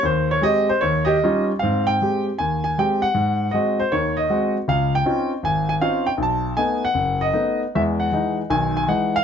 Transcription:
0.03 0.37 D#2 medium
0.03 0.29 C5 medium
0.31 0.43 C#5 medium
0.41 0.69 G#3 medium
0.41 0.70 C4 medium
0.41 0.70 G4 medium
0.41 0.68 D#5 loud
0.69 0.82 C5 medium
0.81 1.17 D#2 medium
0.81 1.07 C#5 medium
1.05 1.15 G4 medium
1.05 1.44 D#5 medium
1.24 1.51 G3 medium
1.24 1.51 C#4 medium
1.24 1.51 D#4 medium
1.24 1.51 F4 medium
1.59 1.97 G#2 medium
1.59 1.96 C4 medium
1.59 1.87 F5 medium
1.87 2.23 G5 medium
2.02 2.28 G#3 soft
2.02 2.28 C4 soft
2.02 2.29 G4 medium
2.39 2.73 D#2 medium
2.39 2.62 G#5 medium
2.64 2.78 G#5 medium
2.78 3.04 G#3 medium
2.78 3.05 C4 soft
2.78 3.05 G4 medium
2.78 3.02 G5 medium
3.02 3.55 F#5 loud
3.14 3.48 G#2 medium
3.51 3.80 G#3 medium
3.51 3.81 C4 soft
3.51 3.81 F#4 medium
3.51 3.79 D#5 medium
3.80 3.93 C5 medium
3.92 4.25 D#2 medium
3.92 4.25 D#3 medium
3.92 4.18 C#5 medium
4.17 4.52 D#5 medium
4.30 4.56 G#3 medium
4.30 4.57 C4 medium
4.30 4.56 F#4 medium
4.68 5.01 C#2 medium
4.68 4.92 F5 medium
4.95 5.29 G5 medium
5.06 5.32 C4 soft
5.06 5.32 C#4 soft
5.06 5.32 D#4 soft
5.06 5.33 F4 medium
5.43 5.76 G#1 medium
5.43 5.68 G#5 medium
5.69 5.74 G#5 medium
5.81 6.08 C4 medium
5.81 6.08 C#4 soft
5.81 6.08 D#4 soft
5.81 6.08 F4 medium
5.81 6.08 F5 medium
6.07 6.12 G5 medium
6.18 6.52 B1 medium
6.23 6.60 A5 medium
6.57 6.84 A3 soft
6.57 6.84 B3 soft
6.57 6.85 D#4 medium
6.57 6.83 G#5 medium
6.85 7.24 F#5 loud
6.94 7.29 F#1 medium
7.21 7.59 D#5 medium
7.34 7.62 A3 soft
7.34 7.62 B3 soft
7.34 7.62 D#4 medium
7.75 8.09 E2 medium
7.75 8.09 G#3 medium
7.75 7.81 E5 medium
8.00 8.36 F#5 medium
8.12 8.40 E3 soft
8.12 8.40 G#3 soft
8.12 8.41 D#4 medium
8.50 8.84 B1 medium
8.50 8.84 D#3 medium
8.50 8.75 G#5 medium
8.77 8.91 G#5 medium
8.88 9.16 E3 medium
8.88 9.16 G#3 soft
8.88 9.16 D#4 medium
8.88 9.16 F#5 medium
9.16 9.23 F5 loud

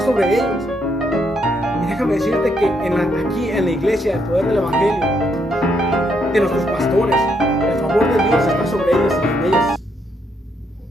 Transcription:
0.00 0.15 G#4 medium
0.00 0.15 C5 medium
0.00 0.16 D#5 medium
0.16 0.22 F5 medium
0.22 0.47 C#3 medium
0.22 0.40 F4 soft
0.22 0.40 G5 medium
0.39 0.68 C5 medium
0.39 0.67 C#5 medium
0.39 0.69 F5 medium
0.51 0.68 G#3 soft
0.51 0.68 C4 soft
0.51 0.68 F4 soft
0.68 0.81 C#5 medium
0.81 1.07 C#3 medium
0.81 1.00 E4 soft
1.01 1.12 D#5 medium
1.12 1.28 E3 soft
1.12 1.29 G#3 medium
1.12 1.29 C#4 soft
1.12 1.35 G#4 medium
1.12 1.34 C#5 medium
1.12 1.36 E5 medium
1.36 1.42 G#5 medium
1.43 1.68 A#2 medium
1.43 1.60 D4 soft
1.43 1.59 D5 medium
1.43 1.60 F5 medium
1.43 1.60 A#5 loud
1.63 1.90 D5 medium
1.63 1.89 F5 medium
1.63 1.91 G#5 medium
1.74 1.90 F3 soft
1.74 1.90 A#3 soft
1.74 1.90 D4 medium
1.91 2.02 F5 medium
2.03 2.28 D#3 medium
2.03 2.20 G4 medium
2.20 2.32 C#5 medium
2.32 2.49 G3 soft
2.32 2.49 A#3 soft
2.32 2.49 C#4 soft
2.32 2.55 G4 medium
2.32 2.55 A#4 medium
2.32 2.56 D#5 medium
2.57 2.62 G5 medium
2.63 2.88 G#2 medium
2.63 2.79 D#3 soft
2.63 2.79 G#3 soft
2.63 2.80 C4 soft
2.63 2.80 C5 medium
2.63 2.78 D#5 medium
2.63 2.80 G#5 medium
2.80 2.92 D#5 medium
2.91 3.17 D#3 medium
2.91 3.08 F3 soft
2.91 3.08 G3 soft
2.91 3.09 C#4 soft
2.91 3.09 F4 medium
2.91 3.09 G4 soft
2.91 3.09 C5 medium
3.12 3.23 A#4 medium
3.24 3.49 G#2 medium
3.24 4.10 C4 medium
3.24 4.10 D#4 soft
3.24 4.13 G#4 medium
3.53 3.75 C#2 medium
3.53 3.75 C#3 medium
3.83 4.05 C2 medium
3.83 4.05 C3 soft
4.13 4.35 A#1 medium
4.13 4.35 A#2 medium
4.42 4.67 C2 medium
4.42 4.67 C3 medium
4.72 4.88 E3 soft
4.72 4.89 A#3 soft
4.72 4.89 C4 soft
4.72 4.89 E5 medium
4.72 4.89 G5 medium
4.72 4.90 A#5 loud
4.90 5.02 G#5 medium
5.01 5.27 G1 medium
5.01 5.27 G2 medium
5.01 5.19 C5 medium
5.01 5.19 E5 medium
5.01 5.20 G5 medium
5.20 5.48 A#4 medium
5.20 5.48 C5 medium
5.20 5.50 E5 medium
5.32 5.49 E3 soft
5.32 5.49 A#3 soft
5.32 5.49 C4 soft
5.51 5.79 G#4 medium
5.51 5.79 C5 medium
5.51 5.80 F5 medium
5.62 5.87 F2 medium
5.62 5.87 F3 medium
5.79 5.91 G5 medium
5.91 6.08 F3 medium
5.91 6.09 G#3 soft
5.91 6.09 C4 medium
5.91 6.09 G#4 medium
5.91 6.09 C5 medium
5.91 6.10 F5 loud
6.10 6.38 G#4 medium
6.10 6.38 C5 medium
6.10 6.39 D#5 medium
6.21 6.47 C2 medium
6.21 6.47 C3 medium
6.39 6.51 C#5 medium
6.51 6.68 F3 soft
6.51 6.68 G#3 soft
6.51 6.68 C4 medium
6.51 6.68 F4 medium
6.51 6.69 G#4 medium
6.51 6.69 C5 medium
6.67 6.80 D#5 medium
6.79 7.06 C2 medium
6.79 7.06 C3 medium
7.12 7.28 G3 medium
7.12 7.29 A#3 medium
7.12 7.29 C4 medium
7.12 7.29 E5 medium
7.12 7.29 G5 medium
7.12 7.29 A#5 loud
7.28 7.41 G#5 medium
7.40 7.66 G1 medium
7.40 7.66 G2 medium
7.40 7.58 C5 medium
7.40 7.58 E5 medium
7.40 7.59 G5 loud
7.61 7.89 A#4 medium
7.61 7.88 C5 medium
7.61 7.90 E5 medium
7.72 7.88 G3 soft
7.72 7.89 A#3 soft
7.72 7.89 C4 medium
7.89 8.18 G#4 medium
7.89 8.17 C5 medium
7.89 8.19 F5 loud
8.00 8.25 F1 medium
8.00 8.25 F2 medium
8.19 8.31 G5 loud
8.31 8.55 C1 medium
8.31 8.55 C2 medium
8.31 8.48 G#4 medium
8.31 8.48 C5 medium
8.31 8.49 F5 loud
8.49 8.79 D#5 loud
8.60 8.77 F3 medium
8.60 8.77 G#3 medium
8.60 8.77 C4 medium
8.79 8.91 C#5 medium
8.92 9.16 F1 medium
8.92 9.16 F2 medium
8.92 9.09 F4 medium
8.92 9.09 G#4 medium
8.92 9.10 C5 loud
9.11 9.22 D#5 loud
9.22 9.47 A#1 medium
9.22 9.47 A#2 loud
9.52 9.68 G#3 medium
9.52 9.69 A#3 medium
9.52 9.69 D4 medium
9.52 9.69 D5 medium
9.52 9.69 F5 medium
9.52 9.70 A#5 loud
9.69 9.76 G#5 medium

